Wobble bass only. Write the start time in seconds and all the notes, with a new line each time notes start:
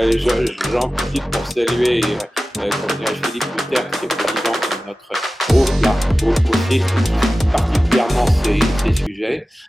Already playing: F#1
0.64 F#1
1.68 E1
2.55 C#2
2.72 F#1
3.41 F#1
4.28 E1
5.50 F#1
6.54 F#2
7.06 A1
7.40 A1
8.10 F#1
8.27 F#1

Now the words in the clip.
J'en profite pour saluer euh, comment dirais-je, Philippe Duterte, qui est président de notre groupe là au, au CILT, qui suit particulièrement ces, ces sujets.